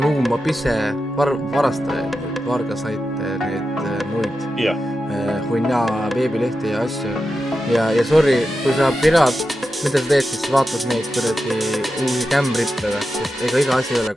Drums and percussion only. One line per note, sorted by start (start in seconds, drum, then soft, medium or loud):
0.25 cross-stick medium
0.49 cross-stick medium
2.13 cross-stick medium
2.36 cross-stick medium
4.00 cross-stick medium
4.24 cross-stick medium
5.88 cross-stick medium
6.11 cross-stick medium
7.75 cross-stick medium
7.99 cross-stick medium
9.03 snare soft
9.03 closed hi-hat medium
9.03 shaker medium
9.16 shaker soft
9.26 open hi-hat loud
9.39 closed hi-hat medium
9.39 shaker medium
9.50 snare soft
9.50 closed hi-hat medium
9.50 shaker medium
9.63 cross-stick medium
9.63 shaker soft
9.73 open hi-hat loud
9.86 cross-stick medium
9.86 shaker medium
9.97 snare medium
9.97 closed hi-hat medium
9.97 shaker medium
10.10 shaker soft
10.20 open hi-hat loud
10.33 closed hi-hat medium
10.33 shaker medium
10.44 snare medium
10.44 closed hi-hat medium
10.44 shaker medium
10.57 shaker soft
10.67 open hi-hat loud
10.80 closed hi-hat medium
10.80 shaker medium
10.90 snare medium
10.90 closed hi-hat medium
10.90 shaker medium
11.04 shaker soft
11.14 open hi-hat loud
11.27 closed hi-hat medium
11.27 shaker medium
11.37 snare medium
11.37 closed hi-hat medium
11.37 shaker medium
11.50 cross-stick medium
11.50 shaker soft
11.61 open hi-hat loud
11.74 cross-stick medium
11.74 closed hi-hat medium
11.74 shaker medium
11.84 snare medium
11.84 closed hi-hat medium
11.84 shaker medium
11.97 shaker soft
12.08 open hi-hat loud
12.21 closed hi-hat medium
12.21 shaker medium
12.31 snare medium
12.31 closed hi-hat medium
12.31 shaker medium
12.44 shaker soft
12.54 open hi-hat loud
12.67 closed hi-hat medium
12.67 shaker medium
12.78 kick loud
12.78 snare medium
12.78 closed hi-hat medium
12.78 shaker medium
12.91 shaker soft
13.01 snare medium
13.01 open hi-hat loud
13.14 closed hi-hat medium
13.14 shaker medium
13.25 kick loud
13.25 snare medium
13.25 closed hi-hat soft
13.25 shaker medium
13.38 shaker soft
13.48 snare medium
13.48 open hi-hat loud
13.61 closed hi-hat medium
13.61 shaker medium
13.72 kick loud
13.72 snare medium
13.72 closed hi-hat medium
13.72 shaker medium
13.85 shaker soft
13.95 snare medium
13.95 open hi-hat loud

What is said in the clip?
nuumab ise var-, varastajaid, neid vargasaite, neid äh, muid äh, hunnia veebilehte ja asju. ja, ja sorry, kui sa pirat mida sa teed siis, vaatad neid kuradi uusi cam-rippe või, sest ega iga asi ei ole